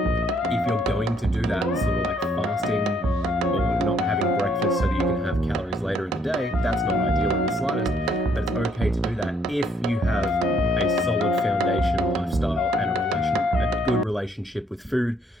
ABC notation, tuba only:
X:1
M:9/8
L:1/8
Q:3/8=103
K:Bbm
V:1 name="Tuba" clef=bass
B,,,2 F,,2 B,,,2 F,,3 | B,,,2 F,,2 B,,,2 F,,3 | B,,,2 F,,2 B,,,2 F,,3 | E,,2 B,,,2 E,,2 B,,,3 |
E,,2 B,,,2 E,,2 B,,,3 | B,,,2 F,,2 B,,,2 F,,3 | B,,,2 F,,2 B,,,2 F,,3 | E,,2 B,,,2 E,,2 B,,,3 |]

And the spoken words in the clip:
if you're going to do that sort of like fasting or not having breakfast so that you can have calories later in the day, that's not ideal in the slightest. But it's okay to do that if you have a solid foundation lifestyle and a relation a good relationship with food,